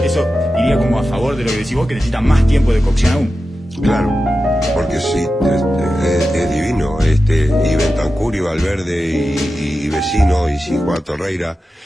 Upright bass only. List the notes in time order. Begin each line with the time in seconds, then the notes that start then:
Already playing: E2
0.67 A1
1.73 B1
1.99 A#1
2.25 E1
3.03 F2
3.83 A#1
4.88 F2
5.15 A#2
5.41 D#2
6.46 C#2
6.75 G1
7.00 G#1
8.32 muted upright bass stroke
8.58 D#2
10.18 D2